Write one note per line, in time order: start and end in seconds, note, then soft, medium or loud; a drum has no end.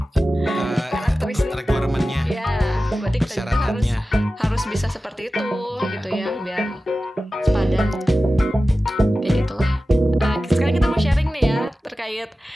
0.01 muted clean electric guitar stroke soft
0.16 0.44 D#2 medium
0.16 0.73 F#3 medium
0.16 0.73 G#3 medium
0.16 0.73 C#4 medium
0.16 0.23 E4 medium
0.16 kick loud
0.16 closed hi-hat medium
0.23 0.77 F4 loud
0.31 muted clean electric guitar stroke soft
0.46 0.58 G#3 medium
0.46 0.69 F#4 medium
0.46 0.69 G#4 medium
0.46 0.70 C#5 loud
0.46 closed hi-hat medium
0.61 0.73 F#3 medium
0.61 muted fingered electric bass stroke soft
0.77 muted clean electric guitar stroke soft
0.77 snare loud
0.77 clap medium
0.77 closed hi-hat medium
0.91 1.04 F#3 medium
0.91 1.06 F#4 medium
0.91 1.06 G#4 medium
0.91 1.07 C#5 medium
0.91 muted fingered electric bass stroke soft
1.07 1.21 D#2 medium
1.07 muted clean electric guitar stroke soft
1.07 kick medium
1.07 closed hi-hat medium
1.23 1.34 G#3 medium
1.23 muted clean electric guitar stroke soft
1.38 1.61 F#4 medium
1.38 1.53 G#4 medium
1.38 1.52 C#5 medium
1.38 kick medium
1.38 closed hi-hat medium
1.53 muted clean electric guitar stroke medium
1.53 muted fingered electric bass stroke medium
1.68 1.96 A#1 medium
1.68 2.12 F#3 medium
1.68 1.80 G#3 medium
1.68 2.12 G#3 medium
1.68 2.12 C#4 medium
1.68 2.12 F4 medium
1.68 1.86 F#4 medium
1.68 1.84 G#4 medium
1.68 1.83 C#5 medium
1.68 kick medium
1.68 closed hi-hat medium
1.84 muted clean electric guitar stroke soft
1.98 2.21 F#4 medium
1.98 2.21 G#4 medium
1.98 2.21 C#5 medium
1.98 snare loud
1.98 clap loud
1.98 closed hi-hat medium
2.15 2.29 D#2 medium
2.28 2.41 F#3 medium
2.28 muted clean electric guitar stroke soft
2.28 closed hi-hat medium
2.44 2.59 F#1 medium
2.44 2.58 F#4 medium
2.44 2.59 G#4 medium
2.44 2.61 D#5 medium
2.59 2.87 G#1 medium
2.59 2.88 F#4 medium
2.59 2.88 A#4 medium
2.59 2.89 C5 medium
2.59 kick medium
2.59 closed hi-hat medium
2.77 muted clean electric guitar stroke soft
2.92 3.02 G#3 medium
2.92 closed hi-hat medium
3.06 3.20 A#1 medium
3.06 3.17 F#3 medium
3.06 muted clean electric guitar stroke soft
3.21 muted clean electric guitar stroke soft
3.21 snare loud
3.21 clap medium
3.21 closed hi-hat medium
3.37 3.48 F#3 medium
3.37 muted fingered electric bass stroke soft
3.51 3.65 C2 medium
3.51 3.69 F#4 soft
3.51 3.66 A#4 medium
3.51 3.66 D#5 medium
3.51 muted clean electric guitar stroke soft
3.51 kick medium
3.51 closed hi-hat medium
3.66 3.79 G#3 medium
3.66 muted clean electric guitar stroke soft
3.82 3.96 G#1 loud
3.82 muted clean electric guitar stroke soft
3.82 kick medium
3.82 closed hi-hat medium
3.98 muted clean electric guitar stroke soft
4.12 4.27 G#2 medium
4.12 4.24 G#3 medium
4.12 4.34 F#4 medium
4.12 4.28 A#4 medium
4.12 4.27 C5 medium
4.12 kick medium
4.12 closed hi-hat medium
4.29 muted clean electric guitar stroke soft
4.43 4.57 G#1 loud
4.43 muted clean electric guitar stroke soft
4.43 snare loud
4.43 clap loud
4.43 closed hi-hat medium
4.57 4.72 F#4 medium
4.57 4.73 A#4 medium
4.57 4.73 C5 medium
4.73 4.88 F#1 medium
4.73 4.85 F#3 medium
4.73 muted clean electric guitar stroke soft
4.73 closed hi-hat medium
4.89 muted clean electric guitar stroke soft
5.20 muted clean electric guitar stroke soft
5.34 5.47 G#3 medium
5.34 5.56 F#4 medium
5.34 5.57 A#4 medium
5.34 5.57 C5 loud
5.51 5.62 F#3 medium
5.64 muted clean electric guitar stroke soft
5.80 5.93 F#3 medium
5.80 5.94 F#4 medium
5.80 5.95 A#4 medium
5.80 5.95 C5 medium
5.95 muted clean electric guitar stroke soft
6.11 6.23 G#3 medium
6.11 muted clean electric guitar stroke soft
6.25 6.48 F#4 medium
6.25 6.42 A#4 medium
6.25 6.40 C5 medium
6.42 muted clean electric guitar stroke soft
6.56 6.68 G#3 medium
6.56 6.74 F#4 medium
6.56 6.72 A#4 medium
6.56 6.71 C5 medium
6.72 muted clean electric guitar stroke soft
6.86 7.08 F#4 medium
6.86 7.09 A#4 medium
6.86 7.09 C5 medium
7.17 7.28 F#3 medium
7.17 muted clean electric guitar stroke soft
7.32 7.50 F#4 medium
7.32 7.50 A#4 medium
7.32 7.49 D#5 medium
7.47 7.88 G#1 medium
7.47 7.76 F#3 medium
7.47 7.76 A#3 medium
7.47 7.76 C4 medium
7.47 7.76 D#4 medium
7.47 kick loud
7.47 crash medium
7.63 muted clean electric guitar stroke soft
7.78 7.89 G#3 medium
7.78 8.00 C4 medium
7.78 8.01 F#4 medium
7.78 8.01 C5 medium
7.78 closed hi-hat medium
7.93 8.04 F#3 medium
8.08 8.35 C2 loud
8.08 8.51 F#3 medium
8.08 8.51 A#3 medium
8.08 8.51 C4 medium
8.08 8.51 D#4 loud
8.08 muted clean electric guitar stroke soft
8.08 snare loud
8.08 clap medium
8.08 closed hi-hat loud
8.24 8.35 F#3 medium
8.38 8.56 C4 medium
8.38 8.54 F#4 medium
8.38 8.54 C5 medium
8.38 muted clean electric guitar stroke soft
8.38 kick medium
8.38 closed hi-hat medium
8.54 8.67 C2 medium
8.54 8.65 G#3 medium
8.54 muted clean electric guitar stroke soft
8.68 8.82 G#1 medium
8.68 muted clean electric guitar stroke soft
8.68 kick medium
8.68 closed hi-hat medium
8.86 8.99 C4 medium
8.86 8.99 F#4 medium
8.86 9.00 A#4 medium
8.99 9.13 G#2 medium
8.99 9.41 F#3 medium
8.99 9.10 G#3 medium
8.99 9.41 A#3 medium
8.99 9.42 C4 medium
8.99 9.42 D#4 medium
8.99 muted clean electric guitar stroke soft
8.99 kick medium
8.99 closed hi-hat medium
9.16 muted clean electric guitar stroke medium
9.29 9.43 G#1 medium
9.29 9.52 C4 medium
9.29 9.46 F#4 medium
9.29 9.46 C5 medium
9.29 snare loud
9.29 clap medium
9.29 closed hi-hat medium
9.46 muted clean electric guitar stroke soft
9.59 9.73 C2 medium
9.59 9.71 F#3 medium
9.59 9.78 C4 medium
9.59 9.76 F#4 medium
9.59 9.76 C5 medium
9.59 closed hi-hat medium
9.76 muted clean electric guitar stroke soft
9.89 10.30 C#2 medium
9.89 10.18 F3 loud
9.89 10.18 A#3 medium
9.89 10.18 B3 medium
9.89 10.18 D#4 loud
9.89 kick loud
9.89 closed hi-hat medium
10.05 muted clean electric guitar stroke soft
10.21 10.32 G#3 medium
10.21 10.42 B3 medium
10.21 10.43 F4 loud
10.21 10.43 B4 loud
10.21 closed hi-hat medium
10.36 10.47 F3 medium
10.50 10.78 F2 medium
10.50 10.93 F3 medium
10.50 10.93 A#3 medium
10.50 10.93 B3 medium
10.50 10.93 D#4 loud
10.50 muted clean electric guitar stroke soft
10.50 snare loud
10.50 clap medium
10.50 closed hi-hat medium
10.67 10.77 F3 medium
10.81 10.98 B3 medium
10.81 10.97 F4 medium
10.81 10.96 A#4 medium
10.81 muted clean electric guitar stroke soft
10.81 kick loud
10.81 closed hi-hat medium
10.97 11.10 D#2 loud
10.97 11.07 G#3 medium
10.97 muted clean electric guitar stroke soft
11.11 11.25 C#2 medium
11.11 muted clean electric guitar stroke soft
11.11 kick medium
11.11 closed hi-hat medium
11.27 muted clean electric guitar stroke medium
11.42 11.55 C#3 loud
11.42 11.68 F3 medium
11.42 11.53 G#3 medium
11.42 11.68 A#3 medium
11.42 11.68 B3 medium
11.42 11.68 D#4 medium
11.42 kick medium
11.42 closed hi-hat medium
11.56 11.68 B3 medium
11.56 11.68 F4 medium
11.56 11.68 A#4 medium